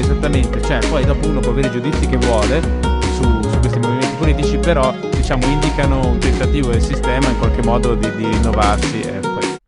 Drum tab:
HH |x---x-x-x---x---x-------x---x---|x-------x---xxxxx---x---x---o---|x---x-x-x---x---x-------x---x---|x-------x---x---x---x---x---x---|
CP |----------------x---------------|------------x---x-----------x---|----------------x---------------|------------x---x-----------x---|
SD |----------r-----o---------------|------o---r-o---o-----------o---|----------r-----o---------------|------o---r-o---o-----------o-o-|
BD |o-----o-------------o-----------|------o-------------o---o---o---|o-----o-------------o-----------|------o-------------o---o---o---|

HH |x---x-x-x---x---x-------x---x---|x-------x---xxxxx---x---x---o---|
CP |----------------x---------------|------------x---x-----------x---|
SD |----------r-----o---------------|------o---r-o---o-----------o---|
BD |o-----o-------------o-----------|------o-------------------------|